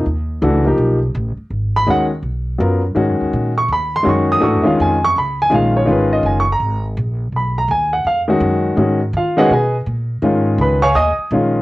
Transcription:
0.06 upright bass D#2
0.42 upright bass C#2, grand piano E3 A3 D4 F#4
0.65 grand piano F3 A#3 D#4 G4
0.78 upright bass B1
1.15 upright bass A1
1.37 muted upright bass stroke
1.50 upright bass G#1
1.77 grand piano B5
1.87 upright bass D#2, grand piano D#3 G#3 C#4 F#4 F#5
2.23 upright bass B1
2.58 upright bass F#2, grand piano F#3 B3 F4 A#4
2.95 upright bass G#2, grand piano D#3 G#3 C#4 F#4
3.09 upright bass F#2
3.21 upright bass D#2
3.33 upright bass A#2
3.58 grand piano C#6
3.68 upright bass D#2
3.73 grand piano B5
3.96 grand piano C6
4.03 upright bass F#2, grand piano D#3 G#3 C#4 F#4
4.09 grand piano C#6
4.32 grand piano D#6
4.40 upright bass G#2, grand piano E3 A3 D4 F#4 C#6
4.55 upright bass F2
4.62 grand piano D#3 G#3 C#4 F4 E5
4.67 upright bass D#2, grand piano F5
4.80 upright bass F2, grand piano G#5
5.04 grand piano C#6
5.16 upright bass C#2, grand piano B5
5.42 grand piano G#5
5.50 upright bass A#1, grand piano D#3 G#3 C#4 F4
5.54 grand piano F5
5.77 grand piano C#5
5.85 upright bass G#1, grand piano D#3 G#3 C#4 F4
5.91 grand piano B4
6.13 grand piano D#5
6.23 upright bass F#1, grand piano G#5
6.40 grand piano C#6
6.52 grand piano A#5
6.60 upright bass G#1
6.97 upright bass A#1
7.32 upright bass B1
7.36 grand piano B5
7.58 grand piano A#5
7.68 upright bass D#2, grand piano G#5
7.93 grand piano F#5
8.04 upright bass F2, grand piano F5
8.28 grand piano D#3 G#3 C#4 F#4
8.40 upright bass F#2
8.76 upright bass G#2, grand piano D#3 G#3 C#4 F#4
9.13 upright bass D#3, grand piano F5
9.17 grand piano F4
9.37 grand piano D#3 G#3 C#4 F#4 G#4 B4 D#5 F#5
9.50 upright bass B2, grand piano G#4 B4 D#5 G#5
9.86 upright bass A#2
10.22 upright bass G#2, grand piano D#3 G#3 C#4 F4
10.58 upright bass C#2, grand piano B4 B5
10.82 grand piano C#5 F5 G#5 C#6
10.95 upright bass D#2, grand piano D#5 G#5 D#6
11.18 muted upright bass stroke
11.31 upright bass A#1, grand piano D#3 G#3 C#4 F4

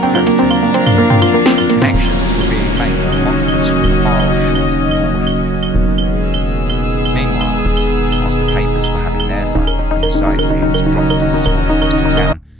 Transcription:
Already playing: ambient pad A#3, string section A#4
0.03 ambient pad D3 F3 F4, synth pluck C4 C5, string section D4, shaker
0.15 synth pluck F4 F5, claves, shaker
0.27 synth pluck A#3 A#4, closed hi-hat, shaker
0.39 synth pluck C4 C5, shaker
0.50 synth pluck F4 F5, claves, shaker
0.63 synth pluck A#3 A#4, shaker
0.74 synth pluck C4 C5, string section F5, closed hi-hat, shaker
0.86 synth pluck F4 F5, mid tom, claves, shaker
0.98 synth pluck A#3 A#4, shaker
1.10 synth pluck C4 C5, mid tom, shaker
1.22 synth pluck F4 F5, closed hi-hat, claves, shaker
1.34 synth pluck A#3 A#4, shaker
1.46 synth pluck C4 C5, snare, shaker
1.58 synth pluck F4 F5, claves, shaker
1.70 synth pluck A#3 A#4, closed hi-hat, shaker
1.82 synth pluck C4 C5, snare, mid tom, shaker
1.93 analog synth bass D#1, ambient pad C#3 F#3 A#3 D#4, synth drone D#3 D#4, string section C#4, downlifter
2.05 claves
2.10 string section F#4
2.41 claves
2.77 claves
3.03 string section D#5
3.12 claves
3.48 claves
3.84 analog synth bass D#1, claves
4.20 claves
4.55 claves
4.91 claves
5.27 claves
5.63 claves
5.74 analog synth bass E1, ambient pad B2 G#3, string section B3
5.98 claves
6.08 string section G#4
6.26 string section E6
6.34 claves
6.69 claves
7.05 claves
7.41 claves
7.65 analog synth bass E1
7.77 claves
8.12 claves
8.48 claves
8.84 claves
9.20 claves
9.55 analog synth bass D#1, ambient pad C#3 F#3 A#3 D#4, string section C#4, synth pluck D#4
9.67 synth pluck A#4, claves
9.79 synth pluck D#4
9.91 synth pluck D#4
10.03 synth pluck A#4, claves
10.15 synth pluck D#4
10.22 string section F#4
10.27 synth pluck D#4
10.39 synth pluck A#4, claves
10.50 synth pluck D#4
10.62 synth pluck D#4
10.74 synth pluck A#4, claves
10.86 synth pluck D#4, string section D#5
10.98 synth pluck D#4
11.10 synth pluck A#4, claves
11.22 synth pluck D#4
11.34 synth pluck D#4
11.46 analog synth bass D#1, ambient pad C#4, synth pluck A#4, claves
11.58 synth pluck D#4
11.70 synth pluck D#4
11.82 synth pluck A#4, claves
11.93 synth pluck D#4
12.05 synth pluck D#4
12.17 synth pluck A#4, claves
12.29 synth pluck D#4

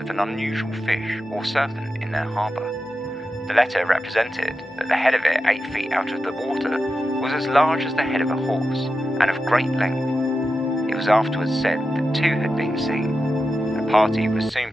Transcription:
Already playing: analog synth pad D3 A3 E4 F4 C5, synth texture A5
0.23 analog synth pad A2
0.90 analog synth pad C4
1.73 analog synth pad B4
5.14 analog synth pad D4 G4
7.06 analog synth pad C3
7.57 analog synth pad E4
10.49 analog synth pad D3
10.65 analog synth pad A3
12.03 analog synth pad F4
13.84 analog synth pad A2

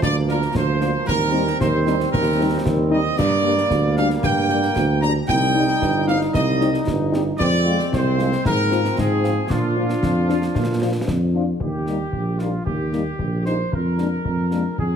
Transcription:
Already playing: trombone section F3
0.01 tuba D2, trombone section A#3, trumpet section D5, concert bass drum, snare
0.28 french horn section A#3 D4 F4, trumpet section A#4, snare
0.42 snare
0.55 tuba D2, trumpet section C5, concert bass drum, snare
0.81 french horn section A#3 D4 F4, snare
1.07 tuba D#2, trombone section G3 C4, trumpet section A#4, concert bass drum, snare
1.32 french horn section G3 C4 D#4
1.47 snare
1.59 tuba D#2, trumpet section C5, concert bass drum, snare
1.85 french horn section G3 C4 D#4, snare
2.00 snare
2.11 tuba D#2, trumpet section A#4, concert bass drum, snare
2.39 french horn section G3 C4 D#4
2.65 tuba D#2, concert bass drum, snare
2.90 french horn section G3 C4 D#4, trumpet section D#5
3.17 tuba G2, trombone section G3 A#3, trumpet section D5, concert bass drum, snare, crash
3.42 french horn section G3 A#3 D4
3.58 snare
3.70 tuba D2, concert bass drum, snare
3.96 french horn section G3 A#3 D4, trumpet section F5, snare
4.10 snare
4.22 tuba G2, trumpet section G5, concert bass drum, snare
4.49 french horn section G3 A#3 D4, snare
4.63 snare
4.75 tuba D2, concert bass drum, snare
5.00 french horn section G3 A#3 D4, trumpet section A#5, snare
5.27 tuba C2, trombone section G3 D#4, trumpet section G5, concert bass drum, snare
5.54 french horn section G3 C4 D#4
5.68 snare
5.82 tuba G1, concert bass drum, snare
6.06 french horn section G3 C4 D#4, trumpet section F5, snare
6.21 snare
6.33 tuba C2, trumpet section D#5, concert bass drum, snare
6.59 french horn section G3 C4 D#4, snare
6.74 snare
6.87 tuba G1, concert bass drum, snare
7.12 french horn section G3 C4 D#4, snare
7.38 tuba F2, trombone section G#3 C4, trumpet section D5, concert bass drum, snare, crash
7.65 french horn section G#3 C4 F4
7.79 snare
7.92 tuba C2, trumpet section C5, concert bass drum, snare
8.17 french horn section G#3 C4 F4, snare
8.32 snare
8.45 tuba G#2, trombone section F3, trumpet section A#4, concert bass drum, snare
8.71 french horn section F3 C4 F4, snare
8.85 snare
8.98 tuba G#2, trumpet section G#4, concert bass drum, snare
9.23 french horn section F3 C4 F4, snare
9.50 tuba A#2, trombone section F3 D4, trumpet section F4, concert bass drum, snare
9.76 french horn section F3 D4 F4
9.89 snare
10.03 tuba F2, concert bass drum, snare
10.28 french horn section F3 D4 F4, snare
10.42 snare
10.55 tuba A#2, concert bass drum, snare
10.80 french horn section F3 D4 F4
11.08 tuba F2, concert bass drum, snare
11.34 french horn section F3 D4 F4
11.60 tuba D#2, trumpet section G4, concert bass drum
11.87 french horn section G3 A#3 D#4, snare
12.12 tuba A#1, concert bass drum
12.38 french horn section G3 A#3 D#4, trumpet section F4, snare
12.64 tuba D#2, trumpet section G4, concert bass drum
12.93 french horn section G3 A#3 D#4, snare
13.19 tuba A#1, concert bass drum
13.44 french horn section G3 A#3 D#4, trumpet section C5, snare
13.72 tuba F2, trumpet section A#4, concert bass drum
13.98 french horn section G#3 A#3 D4, snare
14.25 tuba F2, concert bass drum
14.51 french horn section G#3 A#3 D4, snare
14.78 tuba F2, trumpet section G#4, concert bass drum

